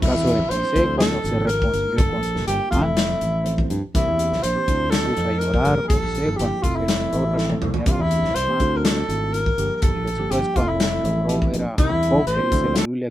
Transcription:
0.01 C2 G3 C4 D4 E4 A#4, kick, crash
0.15 E2
0.27 closed hi-hat
0.39 C2
0.50 A#1 C5, closed hi-hat
0.63 G3 C4 D4 E4 C5
0.74 D2 F3 C4 D4 E4 A4, kick, closed hi-hat
0.98 A4, snare, closed hi-hat
1.23 G#1 F3 C4 D4 E4 A4, closed hi-hat
1.47 A#4, closed hi-hat
1.62 kick
1.74 G1 G3 A#3 D4 F4 A#4, closed hi-hat
1.96 G1 A4, kick, closed hi-hat
2.11 A#1
2.23 closed hi-hat
2.35 G1 G3 A#3 D4 F4 A#4, snare
2.47 G1 G4, closed hi-hat
2.70 F1 F3 A3 C4 E4 F4 A4, kick, closed hi-hat
2.82 E4
2.97 snare, closed hi-hat
3.21 A1, closed hi-hat
3.44 F3 A3 C4 E4 C5, closed hi-hat
3.58 kick
3.70 G2, closed hi-hat
3.94 C2 E3 A#3 C4 D4 E4 G4, kick, closed hi-hat
4.08 E2
4.19 closed hi-hat
4.32 C2, snare
4.43 A#1 C5, closed hi-hat
4.56 E3 A#3 C4 D4 G4
4.67 D2 A3 C4 D4 E4 F4, kick, closed hi-hat
4.90 A4, snare, closed hi-hat
5.16 F2 A3 C4 D4 E4 F4, closed hi-hat
5.38 A#4, closed hi-hat
5.54 kick
5.64 G1 F3 G3 A#3 D4 G4, closed hi-hat
5.88 G1 A4, kick, closed hi-hat
6.02 A#1
6.15 closed hi-hat
6.26 G1 F3 G3 A#3 D4 E4
6.36 G1 G4, closed hi-hat
6.62 F1 F3 A3 C4 E4 F4 A4, kick, closed hi-hat
6.76 E4
6.88 snare, closed hi-hat
7.13 A1, closed hi-hat
7.36 F3 A3 C4 E4 A4, snare
7.50 high tom
7.62 C2, mid tom
7.74 floor tom
7.86 C2 E3 A#3 C4 D4 E4 G4, kick, closed hi-hat
7.92 F4
7.99 E2 E4
8.11 closed hi-hat
8.23 C2, snare
8.35 C2 C5, closed hi-hat
8.48 E3 A#3 C4 D4 G4
8.60 D2 A3 C4 D4 E4 F4, kick, closed hi-hat
8.76 A#4
8.84 A4, snare, closed hi-hat
9.09 G#1 A3 C4 D4 E4 F4, closed hi-hat
9.33 A#4, closed hi-hat
9.46 kick
9.58 G1 F3 G3 A#3 D4 G4, closed hi-hat
9.75 A#4
9.81 G1 A4, kick, closed hi-hat
9.95 A#1
10.07 closed hi-hat
10.19 G1 F3 G3 A#3 D4 G4
10.30 G1 G4, closed hi-hat
10.56 F1 F3 A3 C4 E4 F4 A4, kick, closed hi-hat
10.68 E4
10.80 snare, closed hi-hat
11.04 A1, closed hi-hat
11.28 F3 A3 C4 E4 G4, closed hi-hat
11.42 kick
11.53 A#1, closed hi-hat
11.77 C2 G3 C4 D4 E4 A#4, kick, closed hi-hat
11.90 E2
12.03 closed hi-hat
12.15 C2
12.27 A1 C5, closed hi-hat
12.39 G3 C4 D4 E4 A#4
12.52 D2 F3 C4 D4 E4 A4, kick, closed hi-hat
12.76 A4, snare, closed hi-hat

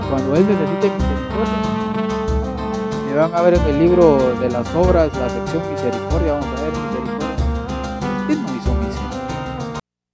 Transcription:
Already playing: G2
0.01 G3 A#3 D#4 A#4 C5 D#5, pandeiro
0.16 A#4 C5 D#5, pandeiro, maracas, surdo
0.35 C3 G3 A#3 D#4 A#4 C5 D#5, pandeiro, maracas, surdo
0.52 pandeiro, maracas
0.65 D#4 A#4 C5 D#5, pandeiro
0.80 G3 A#3 D#4 A#4 C5 D#5, pandeiro, maracas
0.98 G2 C4 D#4 A#4 C5 D#5, pandeiro, maracas, surdo
1.15 G3 A#3 D#4 A#4 C5 D#5, pandeiro, maracas
1.30 A3 D#4 A#4 C5 D#5, pandeiro
1.45 A#4 C5 D#5, pandeiro, maracas, surdo
1.62 A2 G3 C4 D#4 A4 C5 D#5 G5, pandeiro, maracas, surdo
1.80 G3 C4 D#4, pandeiro, maracas, surdo
1.94 A3, pandeiro
2.09 A4 C5 D#5 G5, pandeiro, maracas, surdo
2.28 A2 G3 C4 D#4, pandeiro, maracas, surdo
2.43 C4 C5 D#5 G5, pandeiro, maracas
2.57 G3 A3 C4 D#4 A4 C5 D#5 G5, pandeiro
2.72 C5 D#5 G5, pandeiro, maracas, surdo
2.90 D3 A3 C4 D4 F#4 A4 C5 F#5, pandeiro, maracas, surdo
3.08 pandeiro, maracas
3.22 D4 A4 C5 F#5, pandeiro
3.36 A3 C4 D4 F#4 A4 C5 F#5, pandeiro, maracas
3.54 A2 D4 A4 C5 F#5, pandeiro, maracas, surdo
3.71 A3 C4 F#4 A4 C5 F#5, pandeiro, maracas
3.86 A#3 D4 A4 C5 F#5, pandeiro
4.01 A4 C5 F#5, pandeiro, maracas, surdo
4.18 G2 F3 A#3 D4 G4 A#4 D5 F5, pandeiro, maracas, surdo
4.36 F3 A#3 D4, pandeiro, maracas, surdo
4.50 A#3, pandeiro, maracas
4.65 C4 G4 A#4 D5 F5, pandeiro, maracas, surdo
4.83 D3 F3 A#3 D4, pandeiro, maracas, surdo
4.99 A#4 D5 F5, pandeiro, maracas
5.13 F3 G3 A#3 D4 G4 A#4 D5 F5, pandeiro, maracas
5.28 A#4 D5 F5, pandeiro, maracas, surdo
5.46 G2 F3 G3 A#3 D4 G4 A#4 D5 F5, pandeiro, maracas, surdo
5.63 pandeiro, maracas
5.77 G4 A#4 D5 F5, pandeiro, maracas
5.92 F3 A#3 D4 G4 A#4 D5 F5, pandeiro, maracas
6.10 D3 D4 G4 A#4 D5 F5, pandeiro, maracas, surdo
6.26 F3 A#3 D4 A#4 D5 F5, pandeiro, maracas
6.41 A#3 G4 A#4 D5 F5, pandeiro, maracas, surdo
6.57 A#4 D5 F5, pandeiro, maracas, surdo
6.74 D3 G#3 C4 D4 F4 G#4 C5 F5, pandeiro, maracas, surdo
6.90 G#3 C4 F4, pandeiro, maracas, surdo
7.05 A#3, pandeiro
7.20 G#3 C4 D4 F4 G#4 C5 F5, pandeiro, maracas, surdo
7.37 D3 A#3, pandeiro, maracas, surdo
7.54 G#4 C5 F5, pandeiro, maracas
7.68 G#3 C4 D4 F4 G#4 C5 F5, pandeiro, maracas
7.83 G#4 C5 F5, pandeiro, maracas, surdo
8.01 G3 B3 D4 F4 G4 G#4 B4 F5, pandeiro, maracas, surdo
8.18 pandeiro, maracas
8.32 B3 D4 F4 G4 G#4 B4 F5, pandeiro, maracas
8.47 D4 G4 B4 F5, pandeiro, maracas
8.64 D3 G3 D4 G4 B4 F5, pandeiro, maracas, surdo
8.81 B3 F4 G4 G#4 B4 F5, pandeiro, maracas
8.95 B3 D4 G4 B4 F5, pandeiro, maracas
9.10 C4 G4 B4 F5, pandeiro, maracas, surdo
9.28 C3 D#3 A#3 D4 D#4 A#4 C5 D#5, pandeiro, maracas, surdo
9.46 D#3 A#3, pandeiro, maracas, surdo
9.60 A#3, pandeiro, maracas
9.74 D#4 A#4 C5 D#5, pandeiro, maracas, surdo

